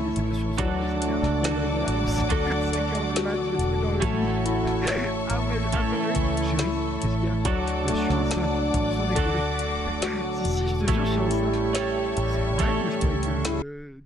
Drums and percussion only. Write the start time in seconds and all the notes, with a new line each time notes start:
0.16 closed hi-hat
0.58 kick, closed hi-hat
1.02 closed hi-hat
1.24 snare
1.44 snare, closed hi-hat
1.88 closed hi-hat
2.30 kick, closed hi-hat
2.73 closed hi-hat
2.95 closed hi-hat
3.16 snare, closed hi-hat
3.59 closed hi-hat
4.02 kick, closed hi-hat
4.46 closed hi-hat
4.67 snare
4.87 snare, closed hi-hat
5.30 closed hi-hat
5.72 kick, closed hi-hat
6.15 kick, closed hi-hat
6.37 closed hi-hat
6.59 snare, closed hi-hat
7.02 closed hi-hat
7.45 kick, closed hi-hat
7.67 closed hi-hat
7.88 closed hi-hat
8.10 snare
8.31 snare, closed hi-hat
8.74 kick, closed hi-hat
9.16 kick, closed hi-hat
9.59 closed hi-hat
10.02 snare, closed hi-hat
10.45 closed hi-hat
10.88 kick, closed hi-hat
11.31 closed hi-hat
11.54 snare
11.75 snare, closed hi-hat
12.17 closed hi-hat
12.59 kick, closed hi-hat
13.01 kick, closed hi-hat
13.23 closed hi-hat
13.45 snare, closed hi-hat